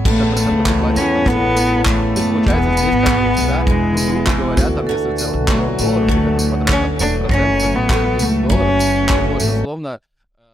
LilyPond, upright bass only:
\new Staff \with { instrumentName = "Upright bass" } { \clef bass \time 4/4 \key a \major \tempo 4 = 100 a,,8. cis,8. e,8 a,,4. fis,,8 | e,,8. gis,,8. b,,8 e,,4. d,8~ | d,8. b,,8. a,,8 d,4. e,,8 | fis,,8. a,,8. cis,8 fis,,4. gis,,8 | }